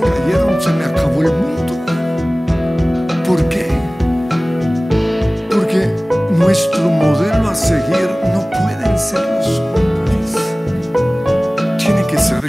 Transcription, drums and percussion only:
0.05 kick medium
0.05 shaker medium
0.35 kick medium
0.35 shaker soft
0.51 cross-stick soft
0.66 cross-stick medium
0.66 shaker medium
0.96 kick medium
0.96 shaker soft
1.26 shaker medium
1.57 shaker soft
1.72 shaker soft
1.87 cross-stick medium
1.87 shaker medium
2.18 shaker soft
2.48 kick medium
2.48 shaker medium
2.78 kick medium
2.78 shaker soft
2.94 cross-stick soft
3.09 cross-stick medium
3.09 shaker medium
3.39 kick medium
3.39 shaker soft
3.69 kick medium
3.69 shaker medium
4.00 kick medium
4.00 shaker soft
4.30 cross-stick medium
4.30 shaker medium
4.61 shaker soft
4.75 shaker soft
4.91 kick loud
4.91 crash medium
5.22 kick medium
5.22 shaker soft
5.36 shaker soft
5.51 cross-stick loud
5.51 shaker medium
5.82 shaker soft
5.97 shaker soft
6.12 shaker medium
6.42 shaker medium
6.72 cross-stick medium
6.72 shaker medium
7.03 shaker soft
7.17 shaker soft
7.33 kick loud
7.33 shaker medium
7.64 kick medium
7.64 shaker soft
7.79 cross-stick soft
7.79 shaker soft
7.94 cross-stick medium
7.94 shaker medium
8.25 shaker soft
8.40 shaker medium
8.54 shaker medium
8.85 kick medium
8.85 shaker medium
9.15 cross-stick loud
9.15 shaker medium
9.46 shaker soft
9.76 kick medium
9.76 shaker medium
10.06 kick medium
10.06 shaker soft
10.22 shaker soft
10.36 cross-stick medium
10.36 shaker medium
10.67 shaker soft
10.83 shaker medium
10.97 shaker medium
11.28 shaker medium
11.43 shaker soft
11.57 cross-stick loud
11.57 shaker medium
11.89 shaker medium
12.03 shaker soft
12.18 kick loud
12.18 shaker medium

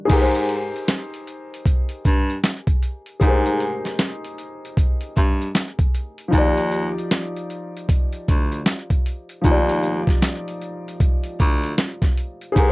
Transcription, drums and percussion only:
0.10 kick loud
0.10 closed hi-hat medium
0.10 crash medium
0.35 closed hi-hat medium
0.49 closed hi-hat medium
0.76 closed hi-hat soft
0.88 snare loud
0.88 closed hi-hat medium
1.14 closed hi-hat soft
1.27 closed hi-hat medium
1.54 closed hi-hat medium
1.66 kick medium
1.66 closed hi-hat medium
1.89 closed hi-hat soft
2.05 kick loud
2.05 closed hi-hat medium
2.30 closed hi-hat soft
2.44 snare loud
2.44 closed hi-hat loud
2.67 kick loud
2.67 closed hi-hat medium
2.83 closed hi-hat medium
3.06 closed hi-hat soft
3.21 kick loud
3.21 closed hi-hat medium
3.46 closed hi-hat medium
3.60 closed hi-hat medium
3.85 snare soft
3.85 closed hi-hat soft
3.99 snare loud
3.99 closed hi-hat medium
4.25 closed hi-hat medium
4.38 closed hi-hat medium
4.65 closed hi-hat soft
4.77 kick loud
4.77 closed hi-hat medium
5.01 closed hi-hat soft
5.17 kick medium
5.17 closed hi-hat medium
5.42 closed hi-hat soft
5.55 snare loud
5.55 closed hi-hat loud
5.79 kick loud
5.79 closed hi-hat soft
5.95 closed hi-hat medium
6.18 closed hi-hat soft
6.33 kick loud
6.33 closed hi-hat medium
6.58 closed hi-hat medium
6.72 closed hi-hat medium
6.98 closed hi-hat soft
7.11 snare loud
7.11 closed hi-hat medium
7.36 closed hi-hat soft
7.50 closed hi-hat medium
7.77 closed hi-hat medium
7.89 kick loud
7.89 closed hi-hat medium
8.13 closed hi-hat soft
8.28 kick medium
8.28 closed hi-hat medium
8.52 closed hi-hat medium
8.66 snare loud
8.66 closed hi-hat medium
8.90 kick medium
8.90 closed hi-hat soft
9.06 closed hi-hat medium
9.29 closed hi-hat soft
9.44 kick loud
9.44 closed hi-hat medium
9.69 closed hi-hat medium
9.83 closed hi-hat medium
10.07 kick medium
10.07 snare soft
10.07 closed hi-hat soft
10.22 snare loud
10.22 closed hi-hat medium
10.48 closed hi-hat soft
10.62 closed hi-hat medium
10.88 closed hi-hat medium
11.00 kick loud
11.00 closed hi-hat medium
11.23 closed hi-hat soft
11.40 kick medium
11.40 closed hi-hat medium
11.64 closed hi-hat soft
11.78 snare loud
11.78 closed hi-hat loud
12.02 kick medium
12.02 snare soft
12.02 closed hi-hat soft
12.18 closed hi-hat medium
12.41 closed hi-hat soft
12.56 kick loud
12.56 closed hi-hat medium

